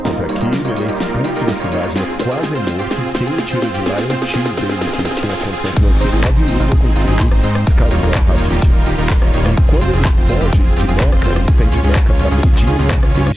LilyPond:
<<
  \new Staff \with { instrumentName = "Supersaw synth" } { \time 4/4 \key aes \major \tempo 4 = 126 <g bes ees' f' bes'>16 r16 <g bes ees' f' des''>16 <g bes ees' f' bes'>16 r16 <g bes ees' f' des''>8 <g bes ees' f' g'>16 <g bes ees' f' bes'>8 <g bes ees' f' g'>16 <g bes ees' f' bes'>8 <g bes ees' f' des''>16 <g bes ees' f' des''>16 r16 | <c' f' aes'>16 r16 <c' f' c''>16 <c' f' aes'>16 r16 <c' f' c''>8 <c' f' g'>16 <c' f' aes'>16 r16 <c' f' c''>16 <c' f' aes'>16 r16 <c' f' c''>8 <c' f' g'>16 | <c' f' aes'>16 r16 <c' f' c''>16 <c' f' aes'>16 <c' f' aes'>16 r16 <c' f' c''>16 <c' f' aes'>16 <c' f' aes'>16 r16 <c' f' aes'>16 r16 <c' f' aes'>16 r16 <c' f' aes'>16 r16 | <c' ees' aes'>16 r16 <c' ees' c''>16 <c' ees' aes'>16 r16 <c' ees' c''>8 <c' ees' f'>16 <c' ees' aes'>8 <c' ees' f'>16 <c' ees' aes'>8 <c' ees' c''>16 <c' ees' c''>16 r16 |
<g bes ees' f' bes'>16 r16 <g bes ees' f' des''>16 <g bes ees' f' bes'>16 r16 <g bes ees' f' des''>8 <g bes ees' f' g'>16 r8 <g bes ees' f' g'>16 <g bes ees' f' bes'>8 <g bes ees' f' des''>16 <g bes ees' f' des''>16 r16 | <c' f' aes'>16 r16 <c' f' c''>16 <c' f' aes'>16 r16 <c' f' c''>8 <c' f' g'>16 <c' f'>8 <c' f' g'>16 <c' f' aes'>8 <c' f' c''>16 <c' f' c''>16 r16 | <des' f' aes'>16 r16 <des' f' des''>16 <des' f' aes'>16 r16 <des' f' des''>8 <des' f' aes'>16 r8 <des' f' aes'>16 <des' f' aes'>8 <des' f' des''>16 <des' f' des''>16 r16 | }
  \new Staff \with { instrumentName = "Analog synth bass" } { \clef bass \time 4/4 \key aes \major r1 | r1 | r1 | aes,,8 aes,,16 aes,,8 aes,,8 aes,,16 aes,,8 aes,,16 aes,,8 aes,,16 aes,8 |
ees,,8 ees,,16 ees,,8 ees,,8 ees,,16 ees,,8 ees,,16 ees,,8 ees,,16 ees,,8 | f,,8 f,,16 f,,8 f,,8 f,,16 f,,8 f,,16 f,,8 f,,16 f,,8 | des,8 des,16 des,8 des,8 des,16 des,8 des,16 des,8 des,16 des,8 | }
  \new DrumStaff \with { instrumentName = "Drums" } \drummode { \time 4/4 <hh sn tamb>16 hh16 <hho tamb>16 <hh tamb>16 <hh sn tamb>16 <hh tamb>16 <hho tamb>16 <hh tamb>16 <hh sn tamb>16 hh16 <hho tamb>16 <hh tamb>16 <hh sn tamb>16 <hh tamb>16 <hho tamb>16 <hh tamb>16 | <hh sn tamb>16 hh16 <hho sn tamb>16 <hh tamb>16 <hh sn tamb>16 <hh tamb>16 <hho sn tamb>16 <hho tamb>16 <hh sn tamb>16 hh16 <hho sn tamb>16 <hh tamb>16 <hh sn tamb>16 <hh tamb>16 <hho sn tamb>16 <hh tamb>16 | <hh sn tamb>16 <hh sn tamb>16 <hho sn tamb>16 <hh sn tamb>16 <hh sn tamb>16 <hh sn tamb>16 <hho sn tamb>16 <hh sn tamb>16 <hh sn tamb>32 sn32 <hho sn>32 sn32 <hho sn tamb>32 sn32 <hh sn tamb>32 sn32 sn16 sn8 sn16 | <cymc hh bd tamb>16 hh16 <hho tamb>16 <hh tamb>16 <hc hh bd tamb>16 <hh tamb>16 <hho tamb>16 <hho tamb>16 <hh bd tamb>16 hh16 <hho tamb>16 <hh tamb>16 <hc hh bd tamb>16 <hh ss tamb>16 <hho tamb>16 <hh ss tamb>16 |
<hh bd tamb>16 hh16 <hho tamb>16 <hh tamb>16 <hc hh bd tamb>16 <hh tamb>16 <hho tamb>16 <hh tamb>16 <hh bd tamb>16 hh16 <hho tamb>16 <hh tamb>16 <hc hh bd tamb>16 <hh ss tamb>16 <hho tamb>16 <hh ss tamb>16 | <hh bd tamb>16 hh16 <hho tamb>16 <hh tamb>16 <hc hh bd tamb>16 <hh tamb>16 <hho tamb>16 <hho tamb>16 <hh bd tamb>16 hh16 <hho tamb>16 <hh tamb>16 <hc hh bd tamb>16 <hh ss tamb>16 <hho tamb>16 <hh ss tamb>16 | <hh bd tamb>16 <hh tamb>16 <hho tamb>16 <hh tamb>16 <hc hh bd tamb>16 <hh tamb>16 <hho tamb>16 <hh tamb>16 <hh bd tamb>16 <hc hh tamb>16 <hho tamb>16 <hh tamb>16 <hc hh bd tamb>16 <hh ss tamb>16 <hho tamb>16 <hh ss tamb>16 | }
>>